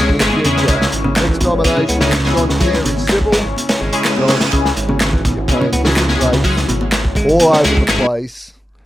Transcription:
Already playing: detuned saw bass C#2, analog synth pad C#3 C#4 E4 C#5, clean electric guitar G#3
0.09 kick
0.20 detuned saw bass G#1, synth stab G#3 C#4 E4 G#4, snare, clap, closed hi-hat
0.32 high conga
0.44 detuned saw bass E2, clean electric guitar C#3, synth stab G#3 C#4 E4 G#4, closed hi-hat
0.57 snare
0.68 detuned saw bass C#2, clean electric guitar C#3, synth stab G#3 C#4 E4 G#4, kick, closed hi-hat
0.80 clean electric guitar C#3, snare
0.92 detuned saw bass G#1, closed hi-hat
1.04 clean electric guitar C#3, high conga
1.16 clean electric guitar C#3, snare, clap, closed hi-hat
1.28 clean electric guitar E3, kick
1.40 clean electric guitar B2, kick, closed hi-hat
1.53 detuned saw bass G#1
1.64 synth stab G#3 C#4 E4 G#4, kick, closed hi-hat, high conga
1.77 clean electric guitar C#3, low conga
1.89 detuned saw bass C#2, clean electric guitar B3, closed hi-hat
2.00 clean electric guitar C#3, synth stab G#3 C#4 E4 G#4, snare
2.12 snare, clap, closed hi-hat
2.25 synth stab G#3 C#4 E4 G#4, snare, high conga
2.36 detuned saw bass C#2, clean electric guitar B2, closed hi-hat
2.49 detuned saw bass C#2, clean electric guitar C#3, snare
2.60 clean electric guitar F#3, synth stab G#3 C#4 E4 G#4, kick, closed hi-hat
2.73 snare, low conga
2.84 detuned saw bass G#1, clean electric guitar B2, closed hi-hat
2.97 high conga
3.09 snare, clap, closed hi-hat
3.21 kick
3.32 clean electric guitar G#3, snare, closed hi-hat
3.45 detuned saw bass G#1
3.56 closed hi-hat, reverse cymbal, high conga
3.69 clean electric guitar C#4, snare, closed hi-hat
3.81 detuned saw bass G#1, clean electric guitar G#3
3.93 synth stab G#3 C#4 E4 G#4, closed hi-hat
4.05 snare, clap, closed hi-hat
4.16 high conga
4.28 clean electric guitar C#3, synth stab G#3 C#4 E4 G#4, snare, closed hi-hat
4.41 snare, closed hi-hat
4.52 detuned saw bass C#2, clean electric guitar C#3, synth stab G#3 C#4 E4 G#4, analog synth pad F#4, kick, closed hi-hat
4.65 clean electric guitar C#3, snare
4.76 detuned saw bass G#1, closed hi-hat
4.89 clean electric guitar C#3, high conga
5.00 clean electric guitar C#3, snare, clap, closed hi-hat
5.13 clean electric guitar E3, kick
5.25 clean electric guitar B2, kick, closed hi-hat
5.37 detuned saw bass G#1
5.48 synth stab G#3 C#4 E4 G#4, kick, closed hi-hat, high conga
5.61 clean electric guitar C#3, low conga
5.73 detuned saw bass C#2, clean electric guitar B3, closed hi-hat
5.85 clean electric guitar C#3, synth stab G#3 C#4 E4 G#4, snare
5.96 snare, clap, closed hi-hat
6.08 synth stab G#3 C#4 E4 G#4, snare, high conga
6.20 detuned saw bass C#2, clean electric guitar B2, closed hi-hat
6.32 detuned saw bass C#2, clean electric guitar C#3, snare
6.44 clean electric guitar F#3, synth stab G#3 C#4 E4 G#4, kick, closed hi-hat
6.57 snare, low conga
6.68 detuned saw bass G#1, clean electric guitar B2, closed hi-hat
6.81 high conga
6.92 snare, clap, closed hi-hat
7.05 kick
7.15 clean electric guitar G#3, kick, closed hi-hat
7.29 detuned saw bass G#1, closed hi-hat
7.40 closed hi-hat, high conga
7.53 clean electric guitar C#4, snare
7.64 detuned saw bass C#2, synth stab G#3 C#4 E4 G#4, clean electric guitar G#3, snare, closed hi-hat
7.77 kick
7.88 detuned saw bass G#1, synth stab G#3 C#4 E4 G#4, snare, clap, closed hi-hat
8.01 high conga

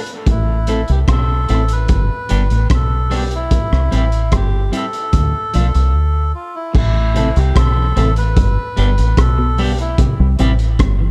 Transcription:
0.06 closed hi-hat
0.26 fingered electric bass A1, kick, closed hi-hat
0.31 melodica E4
0.67 clean electric guitar A3 C4 E4 A4, closed hi-hat
0.88 fingered electric bass C2, melodica G4, closed hi-hat
1.08 fingered electric bass B1, melodica A4, kick, cross-stick, closed hi-hat
1.49 fingered electric bass A1, clean electric guitar A3 C4 E4 A4, closed hi-hat
1.68 closed hi-hat
1.73 melodica B4
1.88 fingered electric bass G1, kick, closed hi-hat
2.29 fingered electric bass G1, clean electric guitar G3 B3 D4 G4, closed hi-hat
2.50 fingered electric bass A1, closed hi-hat
2.70 fingered electric bass B1, kick, cross-stick, closed hi-hat
2.74 melodica A4
3.10 clean electric guitar G3 B3 D4 G4, cross-stick, open hi-hat
3.16 melodica G4
3.31 closed hi-hat
3.35 melodica E4
3.51 kick, closed hi-hat
3.72 fingered electric bass C2, cross-stick
3.91 fingered electric bass A1, clean electric guitar G3 C4 E4 G4, closed hi-hat
3.96 melodica E4
4.12 closed hi-hat
4.32 fingered electric bass G1, melodica G4, kick, cross-stick, closed hi-hat
4.72 clean electric guitar G3 C4 E4 G4, closed hi-hat
4.76 melodica A4
4.93 closed hi-hat
5.13 fingered electric bass D2, kick, closed hi-hat
5.54 fingered electric bass B1, clean electric guitar F3 A3 D4 F4, closed hi-hat
5.74 fingered electric bass C2, closed hi-hat
5.95 fingered electric bass D2
6.35 melodica F4
6.55 melodica E4
6.73 fingered electric bass A1, clean electric guitar A2, melodica E4, kick, crash
7.15 clean electric guitar C3 A3 C4 E4 A4, closed hi-hat
7.36 fingered electric bass C2, melodica G4, closed hi-hat
7.55 fingered electric bass B1, clean electric guitar D3, melodica A4, kick, cross-stick, closed hi-hat
7.77 clean electric guitar E3
7.96 fingered electric bass A1, clean electric guitar C3 A3 C4 E4 A4, closed hi-hat
8.16 melodica B4, closed hi-hat
8.36 fingered electric bass G1, kick, closed hi-hat
8.77 fingered electric bass G1, clean electric guitar G3 B3 D4 G4, closed hi-hat
8.98 fingered electric bass A1, closed hi-hat
9.17 fingered electric bass B1, melodica A4, kick, cross-stick, closed hi-hat
9.38 clean electric guitar B2
9.58 clean electric guitar G2 G3 B3 D4 G4, melodica G4, open hi-hat
9.79 melodica E4, closed hi-hat
9.98 clean electric guitar C3, kick, closed hi-hat
10.20 fingered electric bass C2
10.39 fingered electric bass A1, clean electric guitar C3 G3 C4 E4 G4, closed hi-hat
10.59 closed hi-hat
10.79 fingered electric bass G1, clean electric guitar D3, kick, cross-stick, closed hi-hat
11.00 clean electric guitar E3

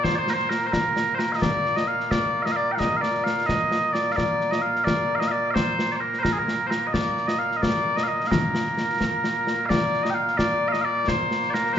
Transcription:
Already playing: bagpipes A#2 A#3
0.03 bagpipes C5, concert bass drum, snare
0.15 bagpipes C5 D5
0.28 bagpipes A#4, snare
0.33 bagpipes C5
0.39 snare
0.50 bagpipes A#4, snare
0.62 snare
0.67 bagpipes C5
0.73 bagpipes A#4, concert bass drum, snare
0.96 snare
1.15 bagpipes C5
1.19 bagpipes A#4, snare
1.32 bagpipes D#5 F5
1.42 bagpipes D5, concert bass drum, snare
1.65 snare
1.76 bagpipes D#5, snare
1.88 bagpipes F5
2.00 snare
2.11 bagpipes D5, concert bass drum, snare
2.42 bagpipes D#5 F5, snare
2.52 bagpipes F5
2.56 bagpipes D5
2.72 bagpipes F5 G5
2.79 bagpipes D#5, concert bass drum, snare
2.97 bagpipes F5
3.01 bagpipes D5, snare
3.15 snare
3.24 bagpipes F5, snare
3.38 snare
3.46 bagpipes D#5, concert bass drum, snare
3.72 snare
3.93 bagpipes D5, snare
4.12 bagpipes F5
4.16 bagpipes D5, concert bass drum, snare
4.41 snare
4.51 bagpipes D#5, snare
4.62 bagpipes F5
4.76 snare
4.84 bagpipes D5, concert bass drum, snare
5.15 bagpipes F5
5.20 bagpipes D#5, snare
5.28 bagpipes D5 F5
5.51 bagpipes C5 F5
5.56 concert bass drum, snare
5.79 snare
5.90 bagpipes D5, snare
5.96 bagpipes C5
6.01 bagpipes A#4
6.13 snare
6.19 bagpipes C5
6.23 bagpipes A#4, concert bass drum, snare
6.32 bagpipes G#4
6.38 bagpipes A#4
6.48 snare
6.67 bagpipes A#4 C5
6.71 snare
6.87 bagpipes D#5
6.93 bagpipes D5, concert bass drum, snare
7.17 snare
7.27 bagpipes D#5, snare
7.39 bagpipes F5
7.51 snare
7.56 bagpipes D#5
7.62 bagpipes D5, concert bass drum, snare
7.96 bagpipes D#5, snare
8.03 bagpipes F5
8.08 bagpipes D#5
8.20 snare
8.27 bagpipes A#4 F5
8.32 concert bass drum, snare
8.55 snare
8.66 snare
8.78 snare
8.89 snare
9.01 concert bass drum, snare
9.24 snare
9.47 snare
9.66 bagpipes D5 F5
9.70 concert bass drum, snare
9.94 snare
10.03 bagpipes D#5, snare
10.10 bagpipes G5
10.14 bagpipes F5
10.28 snare
10.37 bagpipes D5, concert bass drum, snare
10.68 bagpipes F5
10.72 bagpipes D#5, snare
10.81 bagpipes D5 F5
11.08 bagpipes C5, concert bass drum, snare
11.31 snare
11.43 snare
11.50 bagpipes D5
11.54 bagpipes A#4, snare
11.66 snare
11.73 bagpipes C5

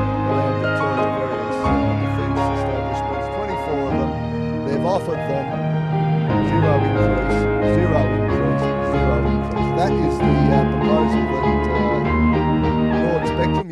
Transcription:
Already playing: double bass section G#1, cello section G#2, timpani G#2, grand piano G#2 D#3 G#5 C6 D#6, violin section C5
0.00 grand piano C4
0.14 grand piano D#4
0.30 viola section C4 G#4, grand piano G#4, violin section D#5
0.47 grand piano C5
0.64 grand piano D#5 F6
0.80 grand piano G#5 C#6
0.96 viola section C4 G#4, violin section C5 D#5, grand piano D#5 G#5 C6 D#6
1.16 grand piano C5
1.33 grand piano G#4, violin section D#5
1.50 grand piano C4
1.64 grand piano C#2 F5 G#5 C#6, double bass section C#2, cello section C#3, violin section F5
1.83 grand piano G#2
2.00 grand piano C#4, violin section G#5
2.18 grand piano F4
2.36 viola section C#4 G#4, grand piano G#4 C#5 F5 A#5, violin section F5 G5
2.56 grand piano C#5
2.75 grand piano F5, violin section F5
2.94 grand piano G#5
3.12 viola section C#4 G#4, grand piano C#5 F5 G#5, violin section F5
3.33 grand piano C#5
3.50 grand piano G#4 A#5
3.71 grand piano C#4 G#5
3.90 double bass section D#2, grand piano D#2 A#4 D#5 G5, cello section D#3, violin section D#5
4.11 grand piano A#2
4.19 timpani D#3
4.28 timpani D#3
4.32 grand piano A#3
4.53 timpani D#3, grand piano D#4
4.72 timpani D#3, viola section A#3 D#4, grand piano G4, violin section D#5
4.83 timpani D#3
4.93 timpani D#3, grand piano A#4
5.01 timpani D#3
5.11 timpani D#3, grand piano D#5, violin section F5, oboe G#5, flute G#5
5.19 timpani D#3
5.28 timpani D#3
5.34 timpani D#3, grand piano G5
5.46 timpani D#3
5.52 timpani D#3, viola section A#3 D#4, violin section D#5 G5, grand piano D#5, oboe G5, flute G5
5.63 timpani D#3
5.72 timpani D#3, grand piano A#4
5.81 timpani D#3
5.90 timpani D#3, grand piano G4, violin section F5
5.99 timpani D#3
6.07 timpani D#3
6.12 timpani D#3, grand piano A#3
6.28 double bass section G#1, timpani G#2, cello section G#2, grand piano G#2, viola section G#3, french horn section C4 G#4, violin section D#4 C5, oboe A#5, flute A#5, tam-tam
6.46 grand piano D#4
6.63 viola section G#3, violin section D#4 C5, grand piano G#4, oboe G#5, flute G#5
6.79 grand piano D#4, flute G5, oboe G5
6.95 double bass section G#1, cello section G#2, viola section G#3, violin section D#4 C5, grand piano C5, oboe F5, flute F5
7.12 grand piano D#4
7.28 viola section G#3, violin section D#4 C5, grand piano G#4
7.45 grand piano D#4
7.61 double bass section G#1, cello section G#2, viola section G#3, violin section D#4 C5, grand piano C5, oboe D#5, flute D#5
7.79 grand piano D#4
7.96 viola section G#3, violin section D#4 C5, grand piano G#4
8.12 grand piano D#4
8.28 cello section C#2, double bass section C#2, grand piano C#2, french horn section G#3 F4, viola section G#3, violin section F4 G#4, oboe C#5, flute C#5
8.45 grand piano F4
8.61 viola section G#3, violin section F4 G#4, grand piano G#4
8.78 grand piano F4
8.93 double bass section C#2, cello section C#2, viola section G#3, violin section F4 G#4, grand piano G#4, oboe F5, flute F5
9.10 grand piano F4
9.25 viola section G#3, violin section F4 G#4, grand piano G#4
9.42 grand piano F4
9.56 double bass section C#2, cello section C#2, viola section G#3, violin section F4 G#4, grand piano G#4
9.73 grand piano F4
9.87 viola section G#3, violin section F4 G#4, grand piano G#4
10.04 grand piano F4
10.20 grand piano D2, double bass section D2, cello section D2, viola section G#3, violin section F4 G#4, flute G5, oboe G5
10.36 grand piano F4
10.51 viola section G#3, violin section F4 G#4, grand piano G#4, oboe G#5, flute G#5
10.67 grand piano F4
10.81 double bass section D2, cello section D2, viola section G#3, violin section F4 G#4, grand piano G#4, oboe A#5, flute A#5
10.96 grand piano F4
11.12 viola section G#3, violin section F4 G#4, grand piano G#4, oboe B5, flute B5
11.28 grand piano F4
11.43 double bass section D2, cello section D2, viola section G#3, violin section F4 G#4, grand piano G#4
11.60 grand piano F4
11.74 viola section G#3, violin section F4 G#4, grand piano G#4
11.91 grand piano F4
12.03 double bass section D#2, cello section D#2, grand piano D#2, timpani D#3, french horn section G3 D#4, viola section A#3, violin section D#4 G4, flute C6, oboe C6
12.20 grand piano D#4
12.32 viola section A#3, violin section D#4 G4, grand piano G4, oboe A#5, flute A#5
12.49 grand piano D#4
12.61 double bass section D#2, cello section D#2, viola section A#3, violin section D#4 G4, grand piano A#4
12.78 grand piano D#4
12.91 viola section A#3, violin section D#4 G4, grand piano G4, oboe G#5, flute G#5
13.08 grand piano D#4
13.22 double bass section D#2, cello section D#2, viola section A#3, violin section D#4 G4, grand piano A#4, oboe A#5, flute A#5
13.41 grand piano D#4
13.56 viola section A#3, violin section D#4 G4, grand piano G4

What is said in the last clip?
around Victoria at various uh, defence establishments, 24 of them. They've offered them zero increase, zero increase, zero increase. That is the uh, proposal that uh, Broadspectrum